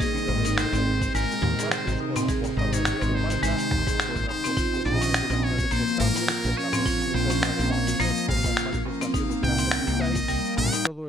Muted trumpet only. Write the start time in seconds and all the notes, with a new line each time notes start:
0.00 D#5
0.57 C5
1.15 A#4
1.72 C5
2.57 D#5
2.74 C#5
3.15 C5
3.44 C5
4.29 C5
4.85 D#5
5.44 C#5
5.72 C5
6.00 A#4
6.57 C#5
7.14 C5
7.71 C#5
8.01 D#5
8.29 F5
9.44 G5
10.01 D#5
10.58 G5